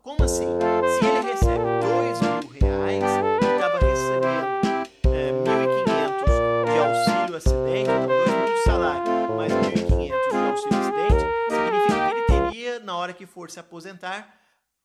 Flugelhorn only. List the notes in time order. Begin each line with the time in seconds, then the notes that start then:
0.62 A4
0.82 C5
1.02 A4
1.23 G4
1.44 F4
1.57 A4
1.64 G4
1.84 F4
3.02 G4
3.22 A4
3.39 B4
3.59 D5
3.78 C5
4.20 C5
4.42 G4
5.46 A4
5.64 C5
5.86 A4
6.06 G4
6.24 D5
6.64 A#4
6.81 F5 G5
7.88 A#4
8.09 C5
8.30 A#4
8.72 F4
10.11 C5
10.31 G#4
10.61 G#4
10.71 G4
10.91 G#4
11.12 A#4
11.52 A#4
11.72 G#4
11.92 G4
12.12 A#4
12.31 F4